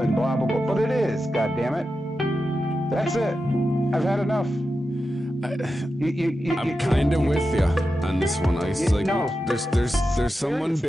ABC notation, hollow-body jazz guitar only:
X:1
M:4/4
L:1/8
Q:"Swing 16ths" 1/4=70
K:Dm
V:1 name="Hollow-body jazz guitar"
F A2 A2 G2 F- | F4- F z2 F- | F A2 A2 G2 F |]